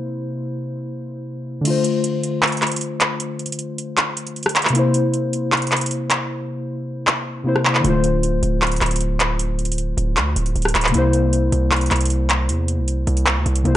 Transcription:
Already playing: synth keys C3 A#3 E4 C5
1.61 synth keys D3 A3
1.65 synth keys F4, closed hi-hat, crash
1.70 synth keys C5
1.84 closed hi-hat
2.04 closed hi-hat
2.23 closed hi-hat
2.43 clap, closed hi-hat
2.47 closed hi-hat
2.52 closed hi-hat
2.57 closed hi-hat
2.62 clap, closed hi-hat
2.67 closed hi-hat
2.72 closed hi-hat
2.76 closed hi-hat
2.81 closed hi-hat
3.00 clap, closed hi-hat
3.20 closed hi-hat
3.39 closed hi-hat
3.46 closed hi-hat
3.52 closed hi-hat
3.59 closed hi-hat
3.78 closed hi-hat
3.97 clap, closed hi-hat
4.17 closed hi-hat
4.27 closed hi-hat
4.36 closed hi-hat
4.43 cross-stick, closed hi-hat
4.49 closed hi-hat
4.56 clap, closed hi-hat, open hi-hat
4.62 clap, closed hi-hat
4.68 synth keys C3, closed hi-hat
4.73 synth keys A#3 E4, closed hi-hat
4.79 synth keys C5
4.94 closed hi-hat
5.14 closed hi-hat
5.33 closed hi-hat
5.52 clap, closed hi-hat
5.57 closed hi-hat
5.62 closed hi-hat
5.67 closed hi-hat
5.72 clap, closed hi-hat
5.77 closed hi-hat
5.81 closed hi-hat
5.86 closed hi-hat
5.91 closed hi-hat
6.10 clap, closed hi-hat
7.07 clap
7.44 synth keys C3 A#3 E4
7.48 synth keys C5
7.56 cross-stick
7.65 clap
7.75 clap
7.80 synth keys D3 A3
7.84 808-style bass D1, synth keys F4, closed hi-hat
7.90 synth keys C5
8.04 closed hi-hat
8.23 closed hi-hat
8.43 808-style bass D1, closed hi-hat
8.62 clap, closed hi-hat
8.67 closed hi-hat
8.72 closed hi-hat
8.76 closed hi-hat
8.81 808-style bass D1, clap, closed hi-hat
8.86 closed hi-hat
8.91 closed hi-hat
8.96 closed hi-hat
9.01 closed hi-hat
9.20 clap, closed hi-hat
9.39 closed hi-hat
9.59 closed hi-hat
9.65 closed hi-hat
9.72 closed hi-hat
9.78 closed hi-hat
9.97 808-style bass D1, closed hi-hat
10.17 808-style bass D2, clap, closed hi-hat
10.36 808-style bass D1, closed hi-hat
10.46 closed hi-hat
10.55 808-style bass D1, closed hi-hat
10.62 cross-stick, closed hi-hat
10.68 closed hi-hat
10.75 808-style bass D1, clap, closed hi-hat, open hi-hat
10.81 clap, closed hi-hat
10.88 synth keys C3, closed hi-hat
10.92 808-style bass C2, synth keys A#3 E4, closed hi-hat
10.98 synth keys C5
11.13 closed hi-hat
11.33 closed hi-hat
11.52 808-style bass C2, closed hi-hat
11.71 clap, closed hi-hat
11.76 closed hi-hat
11.81 closed hi-hat
11.86 closed hi-hat
11.91 808-style bass C2, clap, closed hi-hat
11.96 closed hi-hat
12.01 closed hi-hat
12.05 closed hi-hat
12.10 closed hi-hat
12.30 clap, closed hi-hat
12.49 808-style bass E2, closed hi-hat
12.68 closed hi-hat
12.78 808-style bass C2
12.88 closed hi-hat
13.07 808-style bass C2, closed hi-hat
13.17 closed hi-hat
13.26 clap, closed hi-hat
13.36 808-style bass D2
13.46 808-style bass C2, closed hi-hat
13.56 closed hi-hat
13.63 808-style bass C2, synth keys C3 A#3 E4, closed hi-hat
13.68 synth keys C5

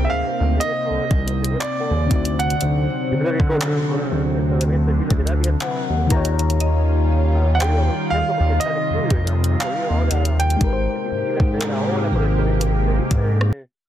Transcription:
Already playing: fm electric piano C3 C4 D#4 A#4 C5 D5 G5, analog synth pad C3 A#3 C4
0.05 grand piano E5
0.10 analog synth bass D2, grand piano F5
0.41 analog synth bass D2
0.60 grand piano D#5, closed hi-hat
0.90 analog synth bass C2
1.11 analog synth bass C2, kick, closed hi-hat
1.28 closed hi-hat
1.44 closed hi-hat
1.60 grand piano D5, clap, closed hi-hat
1.91 analog synth bass D#2
2.06 fm electric piano D3 C4
2.11 analog synth bass D2, analog synth pad F#3, fm electric piano D#4 F#4, kick, closed hi-hat
2.16 fm electric piano D5
2.25 closed hi-hat
2.39 grand piano F#5, closed hi-hat
2.50 closed hi-hat
2.61 analog synth bass D2, closed hi-hat
3.11 analog synth bass D3
3.40 analog synth bass D3, kick
3.61 clap, closed hi-hat
4.10 analog synth bass D2, analog synth pad D3
4.61 closed hi-hat
5.10 analog synth bass D2, kick, closed hi-hat
5.27 closed hi-hat
5.44 closed hi-hat
5.60 fm electric piano F#5, clap, closed hi-hat
5.90 analog synth bass D#2
6.07 fm electric piano D#3 D#4, analog synth pad D#3 G3 C#4 F4, kick, closed hi-hat
6.11 analog synth bass D#2, fm electric piano F4 G4 A#5
6.16 fm electric piano C#5
6.25 closed hi-hat
6.39 closed hi-hat
6.50 closed hi-hat
6.60 synth pluck D#5, closed hi-hat
7.55 grand piano F#5
7.60 grand piano G5, synth pluck G5, clap, closed hi-hat
8.10 analog synth bass D#2, analog synth pad C3, grand piano F5
8.40 analog synth bass D#2
8.60 grand piano D#5, closed hi-hat
8.90 analog synth bass F2
9.10 analog synth bass F2, kick, closed hi-hat
9.27 closed hi-hat
9.44 closed hi-hat
9.60 grand piano F5, clap, closed hi-hat
9.90 analog synth bass D#2
10.11 analog synth bass D#2, closed hi-hat
10.25 closed hi-hat
10.39 grand piano G5, closed hi-hat
10.50 closed hi-hat
10.57 fm electric piano G#3 D#4
10.61 analog synth bass G#1, analog synth pad C3 G#3 A#3 G4, fm electric piano G4 A#4, kick, closed hi-hat
10.66 fm electric piano B4
10.73 fm electric piano C5
11.11 analog synth bass G#2
11.40 analog synth bass G#2, kick
11.61 synth pluck A#5, clap, closed hi-hat
12.11 analog synth bass G#1
12.61 closed hi-hat
13.11 analog synth bass G#2, kick, closed hi-hat
13.41 cross-stick

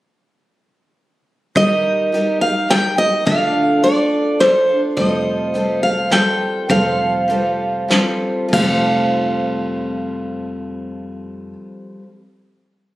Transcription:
1.55 twelve-string acoustic guitar D#3 G3 D#4 G4 A#4, steel-string acoustic guitar D#5, kick, closed hi-hat
2.12 twelve-string acoustic guitar G3 D#4 G4 A#4, closed hi-hat
2.41 steel-string acoustic guitar F5
2.69 twelve-string acoustic guitar G3 D#4 G4 A#4, steel-string acoustic guitar G5, snare, closed hi-hat
2.98 steel-string acoustic guitar D#5
3.25 twelve-string acoustic guitar D3 A3 D4 F4 A4, steel-string acoustic guitar F5, kick, closed hi-hat
3.83 twelve-string acoustic guitar A3 D4 F4 A4, steel-string acoustic guitar D5, closed hi-hat
4.40 twelve-string acoustic guitar A3 D4 F4 A4, steel-string acoustic guitar C5, snare, closed hi-hat
4.68 twelve-string acoustic guitar D4 F4 A4
4.97 upright bass F1, twelve-string acoustic guitar F3 G3 C4 F4 A4, steel-string acoustic guitar D#5, kick, closed hi-hat
5.54 twelve-string acoustic guitar G3 C4 F4 A4, closed hi-hat
5.83 steel-string acoustic guitar F5
6.10 twelve-string acoustic guitar G3 C4 F4 A4, steel-string acoustic guitar G5, snare, closed hi-hat
6.69 upright bass F1, twelve-string acoustic guitar F3 G3 C4 F4 A4, steel-string acoustic guitar F5, kick, closed hi-hat
7.28 twelve-string acoustic guitar G3 C4 F4 A4, closed hi-hat
7.88 twelve-string acoustic guitar G3 C4 F4 A4, snare, closed hi-hat
8.49 twelve-string acoustic guitar F3
8.53 upright bass F1, twelve-string acoustic guitar G3 C4, steel-string acoustic guitar F5, kick, crash
8.59 twelve-string acoustic guitar F4 A4

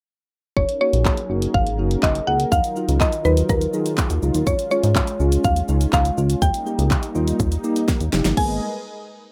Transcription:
0.57 analog synth bass F#1, analog synth pad F#3 C#4 D#4 G#4 A#4, synth pluck C#5, kick
0.69 closed hi-hat
0.81 tine electric piano A#3 D#4 F#4, synth pluck C#5
0.93 analog synth bass A#1, closed hi-hat
1.05 kick, clap
1.17 closed hi-hat
1.30 analog synth bass F#1, tine electric piano A#3 D#4 F#4
1.42 closed hi-hat
1.54 analog synth bass G#1, synth pluck F5, kick
1.67 closed hi-hat
1.78 analog synth bass F#1, tine electric piano A#3 D#4 F#4
1.91 closed hi-hat
2.03 analog synth bass F#1, synth pluck D#5, kick, clap
2.15 closed hi-hat
2.27 analog synth bass C#2, tine electric piano A#3 D#4 G#4, synth pluck F#5
2.40 closed hi-hat
2.52 analog synth bass D#2, analog synth pad D#3 F#3 F4, synth pluck F5, kick, shaker
2.64 closed hi-hat, shaker
2.76 tine electric piano F#3 D#4 F4, shaker
2.88 analog synth bass C#2, closed hi-hat, shaker
3.01 synth pluck D#5, kick, clap, shaker
3.12 closed hi-hat, shaker
3.25 analog synth bass D#2, tine electric piano F#3 D#4 F4, synth pluck B4, shaker
3.37 closed hi-hat, shaker
3.49 analog synth bass D#2, synth pluck A#4, kick, shaker
3.61 closed hi-hat, shaker
3.73 tine electric piano F#3 D#4 G#4, shaker
3.86 closed hi-hat, shaker
3.98 kick, clap, shaker
4.10 analog synth bass D#2, closed hi-hat, shaker
4.22 analog synth bass C#2, tine electric piano F#3 D#4 F4, shaker
4.34 analog synth bass D#2, closed hi-hat, shaker
4.47 analog synth bass F2, analog synth pad G#3 C#4, synth pluck C#5, kick, shaker
4.59 closed hi-hat, shaker
4.71 tine electric piano G#3 C#4 F4, synth pluck C#5, shaker
4.83 analog synth bass G#2, closed hi-hat, shaker
4.96 kick, clap, shaker
5.07 closed hi-hat, shaker
5.20 analog synth bass C#2, tine electric piano G#3 C#4 F4, shaker
5.32 closed hi-hat, shaker
5.44 analog synth bass D#2, synth pluck F5, kick, shaker
5.56 closed hi-hat, shaker
5.68 analog synth bass C#2, tine electric piano G#3 C#4 D#4, shaker
5.81 closed hi-hat, shaker
5.93 analog synth bass C#2, synth pluck F5, kick, clap, shaker
6.05 closed hi-hat, shaker
6.17 analog synth bass C#2, tine electric piano G#3 C#4 F4, shaker
6.30 closed hi-hat, shaker
6.42 analog synth bass D#2, analog synth pad G3 A#3 D#4, synth pluck G5, kick, shaker
6.54 closed hi-hat, shaker
6.66 tine electric piano A#3 D#4 G4, shaker
6.79 analog synth bass C#2, closed hi-hat, shaker
6.91 kick, clap, shaker
7.03 closed hi-hat, shaker
7.15 analog synth bass D#2, tine electric piano A#3 D#4 F4, shaker
7.28 closed hi-hat, shaker
7.40 analog synth bass D#2, kick, shaker
7.52 closed hi-hat, shaker
7.64 tine electric piano A#3 D#4 G4, shaker
7.76 closed hi-hat, shaker
7.88 kick, snare, shaker
8.01 analog synth bass D#2, closed hi-hat, shaker
8.13 analog synth bass F1, tine electric piano A#3 D#4 G4, snare, shaker
8.25 analog synth bass G1, snare, closed hi-hat, shaker
8.37 analog synth bass G#1, analog synth pad G#3 G#4 A#4 B4 D#5, tine electric piano A#3 B3 G#4, synth pluck G#5, kick, crash

